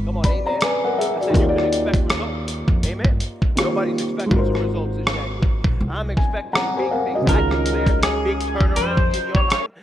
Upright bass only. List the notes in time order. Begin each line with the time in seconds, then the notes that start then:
Already playing: G#1
1.35 D#2
2.68 F2
2.83 G2
4.32 G#1
5.65 A#1
5.80 C2
7.28 C#2
8.61 D#2
8.77 F2